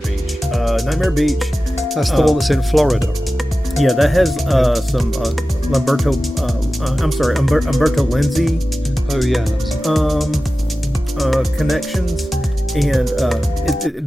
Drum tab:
HH |x-oxx-oxx-oxx-ox|x-oxx-oxx-oxx-ox|x-oxx-oxx-oxx-ox|xooxx-oxx-oxx-ox|
SH |xxxxxxxxxxxxxxxx|xxxxxxxxxxxxxxxx|xxxxxxxxxxxxxxxx|xxxxxxxxxxxxxxxx|
SD |-----------r----|-----------r----|-----------r----|-----------rr---|
T2 |---o---o--------|---o---o---o----|---o---o--------|---o---o---o----|
BD |o---o---o---o---|o--oo---o---o---|o---o---o---o---|o--oo---o---o---|

HH |x-oxx-oxx-oxx-ox|x-oxx-oxx-oxx-ox|x-oxx-oxx-oxx-ox|
SH |xxxxxxxxxxxxxxxx|xxxxxxxxxxxxxxxx|xxxxxxxxxxxxxxxx|
SD |-----------r----|-----------r----|-----------r----|
T2 |---o---o--------|---o---o---o----|---o---o--------|
BD |o---o---o---o---|o--oo---o---o---|o---o---o---o---|